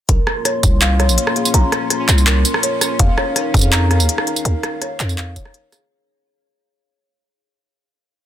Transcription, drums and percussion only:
0.09 kick loud
0.09 closed hi-hat medium
0.27 cross-stick medium
0.45 cross-stick soft
0.45 closed hi-hat medium
0.63 kick loud
0.63 closed hi-hat soft
0.63 tambourine medium
0.81 clap loud
0.81 closed hi-hat medium
1.00 cross-stick medium
1.00 closed hi-hat soft
1.09 tambourine soft
1.18 closed hi-hat medium
1.27 cross-stick medium
1.36 closed hi-hat soft
1.45 tambourine soft
1.54 closed hi-hat medium
1.72 cross-stick medium
1.72 closed hi-hat soft
1.90 cross-stick soft
1.90 closed hi-hat medium
2.09 clap medium
2.09 closed hi-hat soft
2.09 tambourine medium
2.18 tambourine soft
2.27 clap loud
2.27 closed hi-hat medium
2.45 closed hi-hat soft
2.45 tambourine medium
2.54 cross-stick medium
2.63 closed hi-hat medium
2.81 cross-stick medium
2.81 closed hi-hat soft
2.81 tambourine medium
2.99 kick loud
2.99 closed hi-hat medium
3.18 cross-stick medium
3.36 cross-stick soft
3.36 closed hi-hat medium
3.54 kick loud
3.54 closed hi-hat soft
3.54 tambourine soft
3.56 tambourine soft
3.59 tambourine soft
3.61 tambourine medium
3.72 clap loud
3.72 closed hi-hat medium
3.91 cross-stick medium
3.91 closed hi-hat soft
4.00 tambourine soft
4.09 closed hi-hat medium
4.18 cross-stick medium
4.27 closed hi-hat soft
4.36 tambourine soft
4.45 closed hi-hat medium
4.63 cross-stick medium
4.63 closed hi-hat soft
4.82 cross-stick soft
4.82 closed hi-hat medium
5.00 clap medium
5.00 closed hi-hat soft
5.00 tambourine medium
5.09 tambourine soft
5.18 clap loud
5.18 closed hi-hat medium
5.36 kick medium
5.36 closed hi-hat soft
5.36 tambourine medium
5.45 cross-stick medium
5.54 closed hi-hat medium
5.72 cross-stick medium
5.72 closed hi-hat soft
5.72 tambourine medium

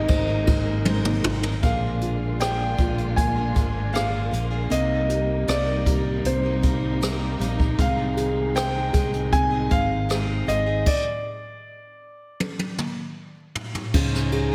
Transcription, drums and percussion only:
0.08 kick medium
0.08 ride medium
0.47 kick medium
0.47 ride medium
0.85 high tom medium
1.05 mid tom medium
1.24 mid tom medium
1.43 floor tom medium
1.63 kick loud
1.63 closed hi-hat medium
2.01 closed hi-hat medium
2.40 cross-stick medium
2.40 closed hi-hat medium
2.78 kick medium
2.78 closed hi-hat medium
2.98 closed hi-hat soft
3.17 kick medium
3.17 closed hi-hat medium
3.56 kick medium
3.56 closed hi-hat medium
3.95 cross-stick medium
3.95 closed hi-hat medium
4.33 closed hi-hat medium
4.71 closed hi-hat medium
5.09 closed hi-hat medium
5.48 cross-stick loud
5.48 closed hi-hat medium
5.86 kick medium
5.86 closed hi-hat medium
6.25 closed hi-hat medium
6.63 kick medium
6.63 closed hi-hat medium
7.02 cross-stick medium
7.02 closed hi-hat medium
7.41 closed hi-hat medium
7.60 kick medium
7.79 kick loud
7.79 closed hi-hat medium
8.17 closed hi-hat medium
8.56 cross-stick loud
8.56 closed hi-hat medium
8.94 kick medium
8.94 closed hi-hat medium
9.13 closed hi-hat soft
9.32 kick medium
9.32 closed hi-hat medium
9.71 kick medium
9.71 closed hi-hat medium
10.10 cross-stick medium
10.10 closed hi-hat medium
10.48 closed hi-hat medium
10.86 kick medium
10.86 crash medium
12.40 high tom medium
12.59 high tom medium
12.78 mid tom medium
13.55 floor tom medium
13.75 floor tom medium
13.94 kick loud
13.94 crash loud
14.15 snare soft
14.32 ride medium

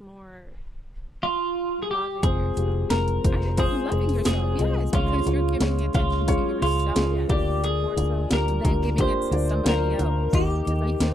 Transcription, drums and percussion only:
2.23 kick medium
2.23 closed hi-hat medium
2.57 closed hi-hat medium
2.90 snare medium
2.90 closed hi-hat medium
3.08 closed hi-hat soft
3.24 kick medium
3.24 closed hi-hat medium
3.42 snare soft
3.57 kick medium
3.57 closed hi-hat medium
3.92 closed hi-hat medium
4.09 closed hi-hat soft
4.25 snare medium
4.25 closed hi-hat medium
4.59 closed hi-hat medium
4.93 kick medium
4.93 closed hi-hat medium
5.27 closed hi-hat medium
5.60 snare medium
5.60 closed hi-hat medium
5.79 closed hi-hat soft
5.94 kick medium
5.94 closed hi-hat medium
6.12 snare soft
6.28 kick medium
6.28 closed hi-hat medium
6.62 closed hi-hat medium
6.79 closed hi-hat soft
6.96 snare loud
6.96 closed hi-hat medium
7.29 kick medium
7.29 closed hi-hat medium
7.64 closed hi-hat medium
7.97 closed hi-hat medium
8.31 snare medium
8.31 closed hi-hat medium
8.48 closed hi-hat soft
8.65 kick medium
8.65 closed hi-hat medium
8.82 snare soft
8.98 kick medium
8.98 closed hi-hat medium
9.32 closed hi-hat medium
9.49 closed hi-hat soft
9.66 snare loud
9.66 closed hi-hat medium
9.99 closed hi-hat medium
10.33 kick medium
10.33 closed hi-hat medium
10.67 closed hi-hat medium
11.00 snare medium
11.00 closed hi-hat medium

